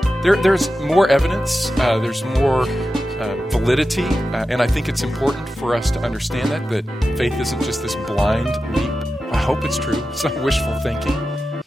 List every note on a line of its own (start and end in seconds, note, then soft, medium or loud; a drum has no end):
0.00 1.15 A1 medium
0.00 0.30 C4 medium
0.00 0.30 E4 medium
0.00 0.30 G4 medium
0.00 0.31 B4 medium
0.00 kick loud
0.00 closed hi-hat medium
0.06 0.33 C5 medium
0.19 muted clean electric guitar stroke soft
0.31 0.47 A3 medium
0.31 0.47 C4 medium
0.31 0.46 G4 medium
0.31 0.46 B4 medium
0.31 0.92 C5 medium
0.31 closed hi-hat medium
0.47 0.88 C4 medium
0.47 0.89 E4 medium
0.47 0.89 G4 medium
0.47 0.89 C5 medium
0.47 muted clean electric guitar stroke soft
0.60 snare loud
0.60 closed hi-hat medium
0.76 muted clean electric guitar stroke soft
0.89 1.05 A3 medium
0.89 1.06 C4 medium
0.89 1.05 G4 medium
0.89 1.04 B4 medium
0.89 1.21 D5 medium
0.89 closed hi-hat medium
1.06 1.47 C4 medium
1.06 1.47 E4 medium
1.06 1.47 G4 medium
1.06 1.47 B4 medium
1.06 muted clean electric guitar stroke soft
1.19 1.74 A1 medium
1.19 1.78 C5 medium
1.19 muted clean electric guitar stroke soft
1.19 kick medium
1.19 closed hi-hat medium
1.48 muted clean electric guitar stroke soft
1.48 closed hi-hat soft
1.64 1.77 A3 medium
1.64 2.05 C4 medium
1.64 1.77 C4 medium
1.64 2.05 E4 medium
1.64 1.78 G4 medium
1.64 2.05 G4 medium
1.64 1.78 B4 medium
1.64 2.05 B4 medium
1.77 2.37 A2 medium
1.77 1.93 A3 medium
1.77 1.93 C4 medium
1.77 1.93 G4 medium
1.77 1.92 B4 medium
1.77 2.38 C5 medium
1.77 kick medium
1.77 snare loud
1.77 closed hi-hat medium
1.93 muted clean electric guitar stroke soft
2.06 muted clean electric guitar stroke soft
2.06 closed hi-hat medium
2.21 2.63 C4 medium
2.21 2.40 C4 soft
2.21 2.63 E4 medium
2.21 2.63 G4 medium
2.21 2.40 G4 medium
2.21 2.39 B4 medium
2.21 2.63 D5 medium
2.35 3.34 A1 medium
2.35 2.94 A4 medium
2.35 kick loud
2.35 closed hi-hat medium
2.52 muted clean electric guitar stroke soft
2.65 2.80 A3 medium
2.65 2.81 C4 medium
2.65 2.81 G4 medium
2.65 2.80 B4 medium
2.65 closed hi-hat medium
2.79 3.21 C4 medium
2.79 3.21 E4 medium
2.79 3.21 G4 medium
2.79 3.21 B4 medium
2.79 muted clean electric guitar stroke soft
2.94 4.65 A4 medium
2.94 snare loud
2.94 closed hi-hat medium
3.10 muted clean electric guitar stroke soft
3.23 3.39 A3 medium
3.23 3.39 C4 medium
3.23 3.39 G4 medium
3.23 3.39 B4 medium
3.23 closed hi-hat medium
3.38 3.79 C4 medium
3.38 3.79 E4 medium
3.38 3.80 G4 medium
3.38 3.80 B4 medium
3.38 muted fingered electric bass stroke soft
3.38 muted clean electric guitar stroke soft
3.52 4.08 A1 loud
3.52 muted clean electric guitar stroke soft
3.52 kick medium
3.52 closed hi-hat medium
3.81 muted clean electric guitar stroke soft
3.81 closed hi-hat medium
3.97 4.11 A3 medium
3.97 4.38 C4 medium
3.97 4.12 C4 medium
3.97 4.38 E4 medium
3.97 4.38 G4 medium
3.97 4.11 G4 medium
3.97 4.38 B4 loud
3.97 4.11 B4 medium
4.10 4.52 A1 loud
4.10 4.26 A3 medium
4.10 4.27 C4 medium
4.10 4.27 G4 medium
4.10 4.26 B4 medium
4.10 kick medium
4.10 snare loud
4.10 closed hi-hat medium
4.27 muted clean electric guitar stroke soft
4.40 muted clean electric guitar stroke soft
4.40 closed hi-hat medium
4.55 4.96 C4 medium
4.55 4.73 C4 soft
4.55 4.96 E4 medium
4.55 4.96 G4 medium
4.55 4.72 G4 medium
4.55 4.72 B4 medium
4.55 4.96 B4 medium
4.55 muted fingered electric bass stroke soft
4.69 5.81 A1 medium
4.69 kick loud
4.69 closed hi-hat medium
4.84 muted clean electric guitar stroke soft
4.98 5.13 A3 medium
4.98 5.13 C4 medium
4.98 5.13 G4 medium
4.98 5.12 B4 medium
4.98 closed hi-hat medium
5.12 5.54 C4 medium
5.12 5.54 E4 medium
5.12 5.54 G4 medium
5.12 5.54 B4 medium
5.12 muted clean electric guitar stroke medium
5.27 snare loud
5.27 closed hi-hat medium
5.42 muted clean electric guitar stroke soft
5.56 5.71 A3 medium
5.56 5.72 C4 medium
5.56 5.71 G4 medium
5.56 5.71 B4 medium
5.56 closed hi-hat medium
5.71 6.12 C4 medium
5.71 6.12 E4 medium
5.71 6.13 G4 medium
5.71 6.13 C5 medium
5.71 muted clean electric guitar stroke soft
5.85 6.40 A1 medium
5.85 muted clean electric guitar stroke soft
5.85 kick medium
5.85 closed hi-hat medium
6.15 muted clean electric guitar stroke soft
6.15 closed hi-hat medium
6.30 6.43 A3 medium
6.30 6.70 C4 medium
6.30 6.44 C4 medium
6.30 6.71 E4 medium
6.30 6.71 G4 medium
6.30 6.44 G4 medium
6.30 6.44 B4 medium
6.30 6.71 B4 loud
6.43 7.04 A2 medium
6.43 6.59 A3 medium
6.43 6.59 C4 medium
6.43 6.59 G4 medium
6.43 6.59 B4 medium
6.43 snare loud
6.43 closed hi-hat medium
6.60 muted clean electric guitar stroke soft
6.73 muted clean electric guitar stroke soft
6.73 closed hi-hat medium
6.87 7.01 C4 medium
6.87 7.02 C4 soft
6.87 7.01 E4 medium
6.87 7.02 G4 medium
6.87 7.02 G4 soft
6.87 7.02 B4 medium
7.02 8.00 D2 medium
7.02 7.17 D3 medium
7.02 7.17 F3 medium
7.02 7.17 C4 medium
7.02 7.16 E4 medium
7.02 7.30 A4 medium
7.02 kick loud
7.02 closed hi-hat medium
7.17 muted clean electric guitar stroke soft
7.31 7.46 D3 medium
7.31 7.46 F3 medium
7.31 7.46 C4 medium
7.31 7.45 E4 medium
7.31 7.59 G4 medium
7.31 closed hi-hat medium
7.45 7.86 C4 medium
7.45 7.87 E4 medium
7.45 7.87 F4 medium
7.45 7.87 A4 medium
7.45 muted clean electric guitar stroke soft
7.60 7.90 A4 medium
7.60 snare loud
7.60 closed hi-hat medium
7.76 muted clean electric guitar stroke soft
7.88 8.04 D3 medium
7.88 8.04 F3 medium
7.88 8.04 C4 medium
7.88 8.03 E4 medium
7.88 8.17 C5 medium
7.88 closed hi-hat medium
8.04 8.45 C4 medium
8.04 8.45 E4 medium
8.04 8.45 F4 medium
8.04 8.45 A4 medium
8.04 muted fingered electric bass stroke soft
8.04 muted clean electric guitar stroke soft
8.18 8.73 D2 medium
8.18 8.45 C5 medium
8.18 muted clean electric guitar stroke soft
8.18 kick medium
8.18 closed hi-hat medium
8.46 8.54 D#5 medium
8.46 muted clean electric guitar stroke soft
8.46 closed hi-hat medium
8.62 8.76 D3 medium
8.62 8.77 F3 medium
8.62 9.03 C4 medium
8.62 8.77 C4 medium
8.62 9.03 E4 medium
8.62 8.77 E4 medium
8.62 9.03 F4 medium
8.62 9.03 A4 medium
8.74 9.18 D2 loud
8.74 8.92 D3 medium
8.74 8.92 F3 medium
8.74 9.21 D5 medium
8.74 kick medium
8.74 snare loud
8.74 closed hi-hat medium
8.78 8.92 C4 medium
8.78 8.91 E4 medium
8.92 muted clean electric guitar stroke soft
9.05 muted clean electric guitar stroke soft
9.05 closed hi-hat medium
9.20 9.38 F3 soft
9.20 9.61 C4 medium
9.20 9.38 C4 soft
9.20 9.61 E4 medium
9.20 9.38 E4 medium
9.20 9.61 F4 medium
9.20 9.62 A4 medium
9.20 9.33 C5 medium
9.20 muted fingered electric bass stroke soft
9.34 10.46 D2 medium
9.34 9.62 C5 loud
9.34 kick loud
9.34 closed hi-hat medium
9.51 muted clean electric guitar stroke soft
9.62 9.79 D3 medium
9.62 9.79 F3 medium
9.62 9.79 C4 medium
9.62 9.78 E4 medium
9.62 10.19 D5 medium
9.62 closed hi-hat medium
9.78 10.19 C4 medium
9.78 10.19 E4 medium
9.78 10.19 F4 medium
9.78 10.19 A4 medium
9.78 muted clean electric guitar stroke soft
9.92 snare loud
9.92 closed hi-hat medium
10.08 muted clean electric guitar stroke soft
10.20 10.37 D3 medium
10.20 10.37 F3 medium
10.20 10.37 C4 medium
10.20 10.47 D5 medium
10.20 closed hi-hat medium
10.24 10.36 E4 medium
10.37 10.77 C4 medium
10.37 10.78 E4 medium
10.37 10.78 F4 medium
10.37 10.78 A4 medium
10.37 muted clean electric guitar stroke soft
10.48 11.05 D2 medium
10.48 11.03 E5 loud
10.48 muted clean electric guitar stroke soft
10.48 kick medium
10.48 closed hi-hat medium
10.80 muted clean electric guitar stroke soft
10.80 closed hi-hat medium
10.94 11.08 D3 medium
10.94 11.09 F3 medium
10.94 11.35 C4 medium
10.94 11.09 C4 medium
10.94 11.35 E4 medium
10.94 11.09 E4 medium
10.94 11.36 F4 medium
10.94 11.36 A4 medium
11.06 11.62 D3 medium
11.06 11.24 D3 medium
11.06 11.62 D5 medium
11.06 kick medium
11.06 snare loud
11.06 closed hi-hat medium
11.10 11.25 F3 medium
11.10 11.24 C4 medium
11.10 11.23 E4 medium
11.24 muted clean electric guitar stroke soft
11.38 muted clean electric guitar stroke soft
11.38 closed hi-hat medium
11.52 11.62 F3 soft
11.52 11.62 C4 medium
11.52 11.62 E4 medium
11.52 11.62 F4 medium
11.52 11.62 A4 medium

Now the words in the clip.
There, there's more evidence, uh, there's more uh, validity, uh, and I think it's important for us to understand that, that faith isn't just this blind leap. Well, I hope it's true. It's not wishful thinking.